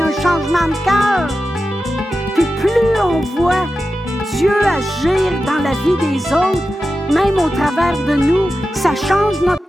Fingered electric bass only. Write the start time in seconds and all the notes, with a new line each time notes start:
0.18 G1
0.61 G1
0.89 B1
1.17 B1
1.30 C2
1.56 G2
1.86 A1
2.13 G#1
2.40 G1
2.83 G1
3.12 B1
3.39 E1
3.51 D2
3.79 A1
4.06 C2
4.33 A1
4.61 G1
5.05 G1
5.30 B1
5.59 G2
5.71 C2
5.99 G2
6.26 A1
6.54 G#1
6.82 G1
7.25 G1
7.52 B1
7.80 E1
7.91 D2
8.18 A1
8.49 C2
8.76 D2
9.02 G1
9.46 G1